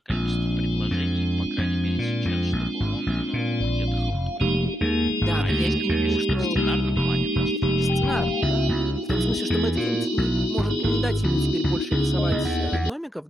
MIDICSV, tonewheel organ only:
0, 0, Header, 1, 2, 480
1, 0, Start_track
1, 0, Tempo, 536673
1, 94, Time_signature, 4, 2, 24, 8
1, 11534, End_track
2, 0, Start_track
2, 0, Title_t, "Tonewheel organ"
2, 0, Program_c, 0, 16
2, 88, Note_on_c, 0, 56, 52
2, 93, Note_on_c, 0, 60, 48
2, 97, Note_on_c, 0, 62, 49
2, 106, Note_on_c, 0, 65, 59
2, 3227, Note_on_c, 0, 74, 57
2, 3447, Note_off_c, 0, 74, 0
2, 3466, Note_on_c, 0, 77, 58
2, 3662, Note_off_c, 0, 56, 0
2, 3665, Note_off_c, 0, 60, 0
2, 3667, Note_off_c, 0, 62, 0
2, 3671, Note_off_c, 0, 65, 0
2, 3910, Note_off_c, 0, 77, 0
2, 3934, Note_on_c, 0, 56, 98
2, 3941, Note_on_c, 0, 58, 85
2, 3945, Note_on_c, 0, 63, 89
2, 3946, Note_on_c, 0, 67, 113
2, 4153, Note_off_c, 0, 56, 0
2, 4157, Note_off_c, 0, 58, 0
2, 4158, Note_off_c, 0, 63, 0
2, 4159, Note_off_c, 0, 67, 0
2, 4175, Note_on_c, 0, 63, 28
2, 4184, Note_on_c, 0, 67, 31
2, 4237, Note_off_c, 0, 63, 0
2, 4241, Note_off_c, 0, 67, 0
2, 4301, Note_on_c, 0, 58, 72
2, 4303, Note_on_c, 0, 56, 83
2, 4309, Note_on_c, 0, 63, 70
2, 4309, Note_on_c, 0, 68, 85
2, 4839, Note_off_c, 0, 58, 0
2, 4840, Note_off_c, 0, 56, 0
2, 4842, Note_off_c, 0, 68, 0
2, 4843, Note_off_c, 0, 63, 0
2, 4908, Note_on_c, 0, 56, 79
2, 4909, Note_on_c, 0, 58, 67
2, 4915, Note_on_c, 0, 63, 73
2, 4918, Note_on_c, 0, 67, 86
2, 5657, Note_off_c, 0, 56, 0
2, 5658, Note_off_c, 0, 58, 0
2, 5661, Note_off_c, 0, 63, 0
2, 5662, Note_off_c, 0, 67, 0
2, 5748, Note_on_c, 0, 56, 74
2, 5754, Note_on_c, 0, 63, 70
2, 5755, Note_on_c, 0, 58, 70
2, 5755, Note_on_c, 0, 65, 85
2, 5850, Note_off_c, 0, 56, 0
2, 5853, Note_off_c, 0, 63, 0
2, 5854, Note_off_c, 0, 58, 0
2, 5854, Note_off_c, 0, 65, 0
2, 5868, Note_on_c, 0, 56, 96
2, 5871, Note_on_c, 0, 58, 86
2, 5875, Note_on_c, 0, 63, 92
2, 5877, Note_on_c, 0, 67, 113
2, 6079, Note_off_c, 0, 56, 0
2, 6081, Note_off_c, 0, 58, 0
2, 6082, Note_off_c, 0, 63, 0
2, 6083, Note_off_c, 0, 67, 0
2, 6106, Note_on_c, 0, 63, 29
2, 6121, Note_on_c, 0, 67, 30
2, 6161, Note_off_c, 0, 63, 0
2, 6168, Note_off_c, 0, 67, 0
2, 6225, Note_on_c, 0, 56, 83
2, 6230, Note_on_c, 0, 58, 72
2, 6235, Note_on_c, 0, 63, 77
2, 6238, Note_on_c, 0, 67, 90
2, 6759, Note_off_c, 0, 56, 0
2, 6762, Note_off_c, 0, 58, 0
2, 6764, Note_off_c, 0, 63, 0
2, 6766, Note_off_c, 0, 67, 0
2, 6817, Note_on_c, 0, 56, 80
2, 6824, Note_on_c, 0, 58, 72
2, 6825, Note_on_c, 0, 67, 88
2, 6826, Note_on_c, 0, 63, 75
2, 7060, Note_on_c, 0, 79, 63
2, 7282, Note_off_c, 0, 79, 0
2, 7299, Note_on_c, 0, 77, 65
2, 7522, Note_off_c, 0, 63, 0
2, 7522, Note_off_c, 0, 77, 0
2, 7531, Note_on_c, 0, 59, 79
2, 7533, Note_on_c, 0, 63, 71
2, 7534, Note_on_c, 0, 64, 77
2, 7535, Note_on_c, 0, 76, 67
2, 7537, Note_off_c, 0, 56, 0
2, 7540, Note_on_c, 0, 66, 91
2, 7541, Note_off_c, 0, 58, 0
2, 7541, Note_off_c, 0, 67, 0
2, 7759, Note_off_c, 0, 76, 0
2, 7965, Note_off_c, 0, 59, 0
2, 7966, Note_off_c, 0, 63, 0
2, 7967, Note_off_c, 0, 64, 0
2, 7970, Note_off_c, 0, 66, 0
2, 8012, Note_on_c, 0, 64, 30
2, 8029, Note_on_c, 0, 66, 32
2, 8073, Note_off_c, 0, 64, 0
2, 8081, Note_off_c, 0, 66, 0
2, 8132, Note_on_c, 0, 59, 84
2, 8134, Note_on_c, 0, 63, 73
2, 8140, Note_on_c, 0, 64, 74
2, 8144, Note_on_c, 0, 68, 91
2, 8673, Note_off_c, 0, 59, 0
2, 8673, Note_off_c, 0, 63, 0
2, 8676, Note_off_c, 0, 64, 0
2, 8678, Note_off_c, 0, 68, 0
2, 8726, Note_on_c, 0, 59, 76
2, 8726, Note_on_c, 0, 63, 72
2, 8731, Note_on_c, 0, 64, 70
2, 8736, Note_on_c, 0, 66, 88
2, 9485, Note_off_c, 0, 59, 0
2, 9485, Note_off_c, 0, 63, 0
2, 9488, Note_off_c, 0, 64, 0
2, 9490, Note_off_c, 0, 66, 0
2, 9568, Note_on_c, 0, 59, 72
2, 9572, Note_on_c, 0, 63, 67
2, 9575, Note_on_c, 0, 64, 70
2, 9578, Note_on_c, 0, 68, 85
2, 9679, Note_off_c, 0, 59, 0
2, 9681, Note_off_c, 0, 63, 0
2, 9683, Note_off_c, 0, 64, 0
2, 9684, Note_off_c, 0, 68, 0
2, 9690, Note_on_c, 0, 59, 102
2, 9694, Note_on_c, 0, 63, 93
2, 9695, Note_on_c, 0, 64, 89
2, 9697, Note_on_c, 0, 68, 110
2, 9909, Note_off_c, 0, 59, 0
2, 9911, Note_off_c, 0, 63, 0
2, 9911, Note_off_c, 0, 64, 0
2, 9912, Note_off_c, 0, 68, 0
2, 9930, Note_on_c, 0, 64, 29
2, 9936, Note_on_c, 0, 68, 31
2, 9992, Note_off_c, 0, 64, 0
2, 9995, Note_off_c, 0, 68, 0
2, 10051, Note_on_c, 0, 59, 80
2, 10051, Note_on_c, 0, 63, 73
2, 10057, Note_on_c, 0, 64, 70
2, 10059, Note_on_c, 0, 66, 86
2, 10592, Note_off_c, 0, 59, 0
2, 10592, Note_off_c, 0, 63, 0
2, 10595, Note_off_c, 0, 64, 0
2, 10596, Note_off_c, 0, 66, 0
2, 10652, Note_on_c, 0, 59, 79
2, 10653, Note_on_c, 0, 63, 70
2, 10655, Note_on_c, 0, 64, 75
2, 10661, Note_on_c, 0, 68, 88
2, 10896, Note_on_c, 0, 75, 64
2, 11120, Note_off_c, 0, 75, 0
2, 11135, Note_on_c, 0, 78, 62
2, 11408, Note_off_c, 0, 59, 0
2, 11409, Note_off_c, 0, 63, 0
2, 11409, Note_off_c, 0, 64, 0
2, 11413, Note_off_c, 0, 68, 0
2, 11495, Note_on_c, 0, 59, 76
2, 11496, Note_on_c, 0, 63, 69
2, 11501, Note_on_c, 0, 68, 83
2, 11504, Note_on_c, 0, 64, 64
2, 11534, Note_off_c, 0, 59, 0
2, 11534, Note_off_c, 0, 63, 0
2, 11534, Note_off_c, 0, 64, 0
2, 11534, Note_off_c, 0, 68, 0
2, 11534, Note_off_c, 0, 78, 0
2, 11534, End_track
0, 0, End_of_file